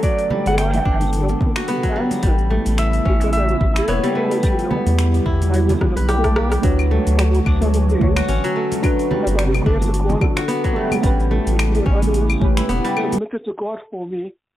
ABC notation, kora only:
X:1
M:4/4
L:1/16
Q:"Swing 16ths" 1/4=109
K:Amix
V:1 name="Kora"
F,2 G,4 D4 z F B, F, G, z | G,2 A,4 C4 z E B, G, A, z | G,2 B,4 E4 z B G d G z | F,2 A,4 D4 z F C F, A, z |
F,2 G,4 D4 z F B, F, G, z | G,2 A,4 C4 z E B, G, A, z |]